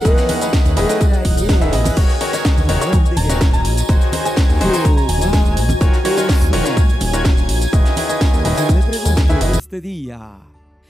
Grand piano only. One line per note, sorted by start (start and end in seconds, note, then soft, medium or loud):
0.05 0.26 D#3 medium
0.05 0.26 E4 medium
0.05 0.26 G#4 medium
0.05 0.26 B4 medium
0.05 0.26 D#5 medium
0.29 0.38 D#3 medium
0.29 0.38 E4 medium
0.29 0.38 G#4 medium
0.29 0.38 B4 medium
0.29 0.38 D#5 medium
0.41 0.74 D#3 medium
0.41 0.74 E4 medium
0.41 0.74 G#4 medium
0.41 0.74 B4 medium
0.41 0.74 D#5 medium
0.77 0.88 D#3 loud
0.77 0.88 E4 medium
0.77 0.88 G#4 medium
0.77 0.88 B4 medium
0.77 0.88 D#5 loud
0.89 1.03 D#3 medium
0.89 1.03 E4 medium
0.89 1.03 G#4 medium
0.89 1.03 B4 medium
0.89 1.03 D#5 loud
1.61 1.71 D#3 medium
1.61 1.71 E4 medium
1.61 1.71 G#4 medium
1.61 1.71 B4 medium
1.61 1.71 E5 loud
1.73 1.94 E4 medium
1.73 1.94 G#4 medium
1.73 1.94 B4 medium
1.73 1.94 D#5 medium
1.97 2.12 D#3 loud
1.97 2.12 D#4 medium
1.97 2.12 F#4 medium
1.97 2.12 A#4 medium
1.97 2.12 C#5 loud
2.21 2.32 D#3 medium
2.21 2.32 D#4 medium
2.21 2.32 F#4 medium
2.21 2.32 A#4 medium
2.21 2.32 C#5 medium
2.33 2.56 D#3 medium
2.33 2.56 D#4 medium
2.33 2.56 F#4 medium
2.33 2.56 A#4 medium
2.33 2.56 C#5 medium
2.69 2.80 D#3 loud
2.69 2.80 D#4 medium
2.69 2.80 F#4 medium
2.69 2.80 A#4 medium
2.69 2.80 C#5 loud
2.81 2.95 D#3 loud
2.81 2.95 D#4 medium
2.81 2.95 F#4 medium
2.81 2.95 A#4 medium
2.81 2.95 C#5 loud
3.29 3.43 D#3 medium
3.29 3.43 D#4 medium
3.29 3.43 F#4 medium
3.29 3.43 A#4 medium
3.29 3.43 C#5 medium
3.89 4.10 D#3 medium
3.89 4.10 D#4 medium
3.89 4.10 F#4 medium
3.89 4.10 G#4 medium
3.89 4.10 C5 medium
4.13 4.22 D#3 medium
4.13 4.22 D#4 medium
4.13 4.22 F#4 medium
4.13 4.22 G#4 medium
4.13 4.22 C5 medium
4.25 4.58 D#3 medium
4.25 4.58 D#4 medium
4.25 4.58 F#4 medium
4.25 4.58 G#4 medium
4.25 4.58 C5 medium
4.61 4.72 D#3 loud
4.61 4.72 D#4 medium
4.61 4.72 F#4 medium
4.61 4.72 G#4 medium
4.61 4.72 C5 loud
4.73 4.87 D#3 medium
4.73 4.87 D#4 medium
4.73 4.87 F#4 medium
4.73 4.87 G#4 medium
4.73 4.87 C5 loud
5.81 5.96 D#3 medium
5.81 5.96 F4 medium
5.81 5.96 F#4 medium
5.81 5.96 A#4 medium
5.81 5.96 C#5 loud
6.05 6.16 D#3 medium
6.05 6.16 F4 medium
6.05 6.16 F#4 medium
6.05 6.16 A#4 medium
6.05 6.16 C#5 loud
6.17 6.40 D#3 medium
6.17 6.40 F4 medium
6.17 6.40 F#4 medium
6.17 6.40 A#4 medium
6.17 6.40 C#5 medium
6.53 6.64 D#3 loud
6.53 6.64 F4 medium
6.53 6.64 F#4 medium
6.53 6.64 A#4 medium
6.53 6.64 C#5 loud
6.65 6.79 D#3 loud
6.65 6.79 F4 medium
6.65 6.79 F#4 medium
6.65 6.79 A#4 medium
6.65 6.79 C#5 loud
7.13 7.27 D#3 medium
7.13 7.27 F4 medium
7.13 7.27 F#4 medium
7.13 7.27 A#4 medium
7.13 7.27 C#5 medium
7.73 7.94 D#3 medium
7.73 7.94 E4 medium
7.73 7.94 G#4 medium
7.73 7.94 B4 medium
7.73 7.94 D#5 medium
7.97 8.06 D#3 medium
7.97 8.06 E4 medium
7.97 8.06 G#4 medium
7.97 8.06 B4 medium
7.97 8.06 D#5 medium
8.09 8.42 D#3 medium
8.09 8.42 E4 medium
8.09 8.42 G#4 medium
8.09 8.42 B4 medium
8.09 8.42 D#5 medium
8.45 8.56 D#3 loud
8.45 8.56 E4 medium
8.45 8.56 G#4 medium
8.45 8.56 B4 medium
8.45 8.56 D#5 loud
8.57 8.71 D#3 medium
8.57 8.71 E4 medium
8.57 8.71 G#4 medium
8.57 8.71 B4 medium
8.57 8.71 D#5 loud
9.29 9.39 D#3 loud
9.29 9.39 E4 medium
9.29 9.39 G#4 medium
9.29 9.39 B4 medium
9.29 9.39 E5 loud
9.41 9.60 E4 medium
9.41 9.60 G#4 medium
9.41 9.60 B4 medium
9.41 9.60 D#5 medium